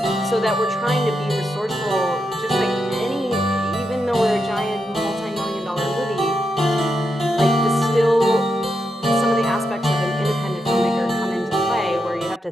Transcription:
<<
  \new Staff \with { instrumentName = "Harpsichord" } { \time 3/4 \key c \major \tempo 4 = 74 e''8 d''8 c''8 b'8 a'16 g'8 a'16 | b'8 c''8 d''8 e''8 f''8 g''8 | \key g \dorian e''8 cis''8 a'8 g'8 f'16 e'8 f'16 | g'8 a'8 bes'8 c''8 d''8 e''8 |
d''8 c''8 bes'8 a'8 g'8. e'16 | }
  \new Staff \with { instrumentName = "Harpsichord" } { \clef bass \time 3/4 \key c \major << { g2. | g2 g4 | \key g \dorian a2 a4 | bes2 ais4 |
a4 g4 a4 | } \\ { c4 d4 c4 | b,4 g,4 c4 | e4 cis4 d4 | d4 g4 cis4 |
d4 bes,4 a,4 | } >> }
>>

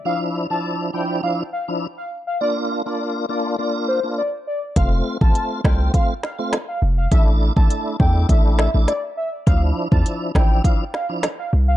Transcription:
<<
  \new Staff \with { instrumentName = "Soft synth lead" } { \time 4/4 \key d \minor \tempo 4 = 102 f''16 r8 a''8 r16 g''8 f''16 r16 f''16 r8 f''16 r16 f''16 | d''16 r8 d''8 r16 d''8 d''16 r16 c''16 r16 d''16 r16 d''16 r16 | f''16 r8 a''8 r16 g''8 f''16 r16 f''16 r8 f''16 r16 f''16 | e''16 r8 a''8 r16 g''8 e''16 r16 e''16 r16 d''16 r16 e''16 r16 |
f''16 r8 a''8 r16 g''8 f''16 r16 f''16 r8 f''16 r16 f''16 | }
  \new Staff \with { instrumentName = "Tonewheel organ" } { \time 4/4 \key d \minor <f d' e'>8. <f d' e'>8. <f d' e'>8 <f d' e'>16 r8 <f d' e'>16 r4 | <bes d' f'>8. <bes d' f'>8. <bes d' f'>8 <bes d' f'>8. <bes d' f'>16 r4 | <a c' f'>8. <a c' f'>8. <a c' f'>8 <a c' f'>16 r8 <a c' f'>16 r4 | <a d' e'>8. <a d' e'>8. <a d' e'>8 <a d' e'>8. <a d' e'>16 r4 |
<f d' e'>8. <f d' e'>8. <f d' e'>8 <f d' e'>16 r8 <f d' e'>16 r4 | }
  \new Staff \with { instrumentName = "808-style bass" } { \clef bass \time 4/4 \key d \minor r1 | r1 | f,,8 r16 a,,16 r8 c,8 r4. f,,8 | a,,8. a,,16 r8 e,8 a,,8. a,,16 r4 |
d,8 r16 e,16 r8 a,,8 r4. c,8 | }
  \new DrumStaff \with { instrumentName = "Drums" } \drummode { \time 4/4 r4 r4 r4 r4 | r4 r4 r4 r4 | <hh bd>8. bd16 hh8 <bd ss sn>8 <hh bd>8 sn8 <hh ss sn>4 | <hh bd>8. bd16 hh8 bd8 <hh bd>8 <ss sn>8 <hh sn>4 |
<hh bd>8. bd16 hh8 <bd ss sn>8 <hh bd>8 sn8 <hh ss sn>4 | }
>>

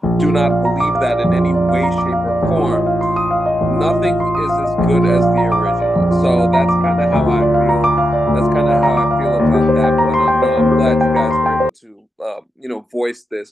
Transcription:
\new Staff \with { instrumentName = "Grand piano" } { \time 4/4 \key bes \major \tempo 4 = 103 << { r4 r16 d'''8 r2 r16 | r4 r16 ees'''8 r2 r16 | r4 r16 d'''8 r2 r16 | r4 r16 d'''8 r2 r16 |
r4 r16 c'''8 r2 r16 | } \\ { bes,,16 f'16 d''16 f''16 bes''8 f''16 d''16 f,16 f'16 d''16 f''16 bes''16 d'''16 f''16 d''16 | a,,16 f'16 ees''16 f''16 c'''8 f''16 ees''16 a,,16 f'16 ees''16 f''16 c'''16 ees'''16 f''16 ees''16 | bes,,16 f'16 d''16 f''16 bes''8 f''16 d''16 f,16 f'16 d''16 f''16 bes''16 d'''16 f''16 d''16 | d,16 f'16 d''16 f''16 bes''8 f''16 d''16 d,16 f'16 d''16 f''16 bes''16 d'''16 f''16 d''16 |
ees,16 g'16 c''16 g''16 bes''8 g''16 c''16 ees,16 g'16 c''16 g''16 bes''16 c'''16 g''16 c''16 | } >> }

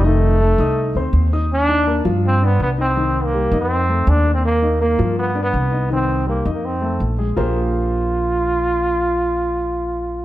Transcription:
<<
  \new Staff \with { instrumentName = "Grand piano" } { \time 4/4 \key bes \mixolydian \tempo 4 = 164 <ees ees' ees''>4 <a a' a''>8 <ees' ees'' ees'''>4 <c' c'' c'''>4 <ees' ees'' ees'''>8 | r8 <ees' ees''>8 <bes bes'>8 <f f'>4 <d' d''>4 <ees' ees''>8 | <ees ees'>4 <g g'>8 <ees' ees''>4 <a a'>4 <bes bes'>8~ | <bes bes'>8 <ees' ees''>8 <bes bes'>8 <f f'>4 <d' d''>4 <ees' ees''>8 |
<ees ees'>4 <g g'>8 <ees' ees''>4 <a a'>4 <aes aes'>8 | <bes f' g' aes' bes' c''>1~ | <bes f' g' aes' bes' c''>1 | }
  \new Staff \with { instrumentName = "Trombone" } { \time 4/4 \key bes \mixolydian a2. r4 | d'4. r8 c'8 ces'8 ces'8 c'8~ | \tuplet 3/2 { c'4 bes8~ bes4 c'8~ } c'4 \tuplet 3/2 { d'4 c'8 } | bes4 bes4 \tuplet 3/2 { b4 b8~ } b4 |
c'4 \tuplet 3/2 { bes4 bes8 } c'4 r4 | f'1~ | f'1 | }
  \new Staff \with { instrumentName = "Upright bass" } { \clef bass \time 4/4 \key bes \mixolydian f,,4. c,4 d,8 ees,4~ | ees,4. g,4. c,4~ | c,4. f,4. ees,4~ | ees,4. g,4. c,4~ |
c,4. f,4. bes,,4 | bes,,1~ | bes,,1 | }
>>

